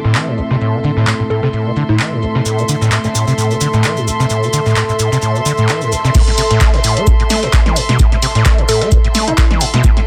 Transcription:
Already playing: A2 A3 C4 E4 A4 E5 C6 D6
0.04 A2, snare
0.15 E3, clap
0.28 A2
0.38 A1, shaker
0.51 C3, snare
0.61 A2, shaker
0.74 B2
0.84 D3, shaker
0.97 A2, snare
1.07 A2, clap
1.20 A2
1.30 A2 A4, shaker
1.43 C3 A4, snare
1.53 A2, shaker
1.66 B2
1.76 D3, shaker
1.89 A2 E4
1.99 E3, clap
2.12 A2
2.22 A1, shaker
2.35 C3, snare
2.45 A2, shaker, maracas
2.58 B2, maracas
2.69 D3, maracas, shaker
2.81 A2, snare, maracas
2.91 A2, clap, maracas
3.04 A2, snare, maracas
3.15 A2, shaker, maracas
3.27 C3, maracas
3.38 A2, shaker, maracas
3.51 B2, maracas
3.61 D3, maracas, shaker
3.73 A2, snare, maracas
3.83 E3, clap, maracas, shaker
3.97 A2, maracas
4.07 A1, shaker, maracas
4.20 C3, snare, maracas
4.30 A2, maracas, shaker
4.43 B2, maracas
4.53 D3, maracas, shaker
4.66 A2, snare, maracas
4.76 A2, clap, maracas, shaker
4.89 A2, maracas
4.99 A2, maracas, shaker
5.12 C3, snare, maracas
5.22 A2, maracas, shaker
5.35 B2, maracas
5.45 D3, shaker, maracas
5.57 A2, maracas
5.69 E3, clap, shaker, maracas
5.81 A2, maracas
5.92 A1, shaker, maracas
6.04 C3, snare, maracas
6.15 A2, kick, snare, closed hi-hat, crash, shaker
6.28 A2, snare, closed hi-hat
6.38 C3, open hi-hat, shaker
6.51 A2, snare, closed hi-hat
6.61 A3, kick, snare, clap, closed hi-hat, shaker
6.74 A2, snare, closed hi-hat
6.84 A2, open hi-hat, shaker
6.97 A3, closed hi-hat
7.07 A2, kick, closed hi-hat, shaker
7.20 A2, closed hi-hat
7.30 A3, snare, open hi-hat, shaker
7.43 A2, snare, closed hi-hat
7.53 A3, kick, snare, clap, closed hi-hat, shaker
7.66 E3, snare, closed hi-hat
7.76 A2, open hi-hat, shaker
7.89 B2, snare, closed hi-hat
7.99 A2, kick, snare, closed hi-hat, shaker
8.12 A2, snare, closed hi-hat
8.22 C3, open hi-hat, shaker
8.35 A2, snare, closed hi-hat
8.45 A3, kick, snare, clap, closed hi-hat, shaker
8.58 A2, closed hi-hat
8.69 A2 A4, open hi-hat, shaker
8.81 A3 A4, snare, closed hi-hat
8.92 A2, kick, closed hi-hat, shaker
9.04 A2, closed hi-hat
9.15 A3, snare, open hi-hat, shaker
9.28 A2 E4, closed hi-hat
9.38 A3, kick, snare, clap, closed hi-hat, shaker
9.51 E3, snare, closed hi-hat
9.61 A2, open hi-hat, shaker
9.74 B2, snare, closed hi-hat
9.84 kick, snare, closed hi-hat, shaker
9.97 A2, snare, closed hi-hat

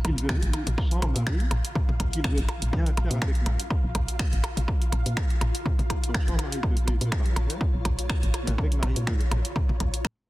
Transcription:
Already playing: F4 F5
0.05 A#1, kick, closed hi-hat, percussion blips
0.18 closed hi-hat
0.29 finger snap, kick, percussion blips
0.42 G#1, closed hi-hat
0.53 closed hi-hat, percussion blips
0.67 A#1, closed hi-hat, mid tom
0.78 kick, percussion blips
0.91 closed hi-hat
1.02 A#1, closed hi-hat, percussion blips
1.16 A#2, closed hi-hat
1.27 finger snap, kick, percussion blips
1.40 closed hi-hat
1.51 A#1, closed hi-hat, mid tom, percussion blips
1.65 closed hi-hat
1.75 kick, mid tom, percussion blips
1.89 A#1, mid tom
2.00 A#1, kick, closed hi-hat, percussion blips
2.13 closed hi-hat
2.24 finger snap, kick, percussion blips
2.38 G#1, closed hi-hat
2.49 closed hi-hat, percussion blips
2.62 A#1, closed hi-hat
2.73 kick, percussion blips
2.86 closed hi-hat
2.97 A#1, closed hi-hat, percussion blips
3.11 A#2, closed hi-hat
3.22 finger snap, kick, percussion blips
3.35 closed hi-hat
3.46 A#1, closed hi-hat, percussion blips
3.60 closed hi-hat
3.70 kick, percussion blips
3.84 A#1
3.95 A#1, kick, closed hi-hat, percussion blips
4.08 closed hi-hat
4.19 finger snap, kick, percussion blips
4.33 G#1, closed hi-hat
4.44 closed hi-hat, percussion blips
4.57 A#1, closed hi-hat, mid tom
4.68 kick, percussion blips
4.82 closed hi-hat
4.92 A#1, closed hi-hat, percussion blips
5.06 A#2, closed hi-hat
5.17 finger snap, kick, percussion blips
5.30 closed hi-hat
5.41 A#1, closed hi-hat, mid tom, percussion blips
5.55 closed hi-hat
5.66 kick, mid tom, percussion blips
5.79 A#1, closed hi-hat, mid tom
5.90 kick, closed hi-hat, percussion blips
6.04 closed hi-hat
6.14 finger snap, kick, percussion blips
6.28 G#1, closed hi-hat
6.39 closed hi-hat, percussion blips
6.52 closed hi-hat
6.63 C#5, kick, percussion blips
6.77 closed hi-hat
6.88 A#1, closed hi-hat, percussion blips
7.01 A#2, closed hi-hat
7.12 finger snap, kick, percussion blips
7.26 closed hi-hat
7.36 A#1, closed hi-hat, percussion blips
7.50 closed hi-hat
7.61 kick, percussion blips
7.74 A#1
7.85 A#1, kick, closed hi-hat, percussion blips
7.99 closed hi-hat
8.10 finger snap, kick, percussion blips
8.23 G#1, closed hi-hat
8.34 closed hi-hat, percussion blips
8.47 A#1, closed hi-hat, mid tom
8.58 kick, percussion blips
8.72 closed hi-hat
8.83 A#1, closed hi-hat, percussion blips
8.96 A#2, closed hi-hat
9.07 finger snap, kick, percussion blips
9.21 closed hi-hat
9.31 A#1, closed hi-hat, mid tom, percussion blips
9.45 closed hi-hat
9.56 kick, mid tom, percussion blips
9.69 A#1, mid tom
9.80 A#1, kick, closed hi-hat, percussion blips
9.94 closed hi-hat

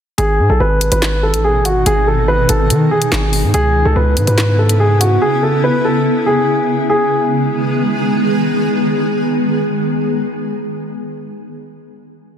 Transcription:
0.18 G#1 B2 D#3 D#4 G#4, closed hi-hat
0.39 G#2
0.50 B1 A4
0.60 G#1 B4
0.81 closed hi-hat
0.92 G#1 B4, closed hi-hat
1.02 snare, clap, closed hi-hat
1.23 A4
1.34 A1, closed hi-hat
1.44 G#4
1.60 G#1
1.65 F#4, closed hi-hat
1.86 G#1 G#4, closed hi-hat
2.07 A4
2.28 B4
2.49 G#1 A4, closed hi-hat
2.70 D#3, closed hi-hat
2.91 G#4
3.02 closed hi-hat
3.12 G#1, snare, clap, closed hi-hat
3.33 open hi-hat
3.44 G#2
3.54 C#2 C#3 B3 E4 G#4, closed hi-hat
3.85 C#2 A4
3.96 C#2 B4
4.17 G#2, closed hi-hat
4.27 G#2 B4, closed hi-hat
4.38 snare, clap, closed hi-hat
4.59 A4
4.69 closed hi-hat
4.80 G#4
5.00 F#4, closed hi-hat
5.22 G#4
5.43 A4
5.64 B4
5.85 A4
6.26 G#4
6.90 D#3 G#3 B3 G#4

